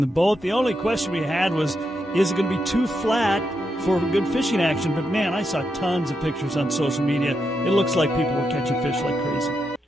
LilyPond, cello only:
\new Staff \with { instrumentName = "Cello" } { \clef bass \time 4/4 \key b \minor \tempo 4 = 74 fis,4 fis,4 fis,4 fis,4 | fis,4 fis,4 fis,4 fis,4 | b,1 | }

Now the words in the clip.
the boat. The only question we had was, is it going to be too flat for good fishing action? But man, I saw tons of pictures on social media. It looks like people were catching fish like crazy.